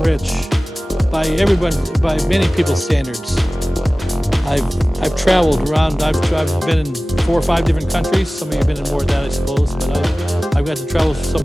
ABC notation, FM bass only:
X:1
M:4/4
L:1/16
Q:"Swing 16ths" 1/4=126
K:Fm
V:1 name="FM bass" clef=bass
z F,,,2 z8 F,,,4 z | F,,,3 z8 F,,,4 z | z F,,,2 G,,,2 F,,,2 F,,,3 z3 E,,,2 z | F,,,3 z8 F,,,4 z |
z F,,,2 z8 F,,,4 z | F,,,3 z8 F,,,4 z |]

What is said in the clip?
rich by everyone, by many people's standards. I've I've traveled around. I've I've been in four or five different countries. Some of you have been in more than that, I suppose. But I've I've got to travel some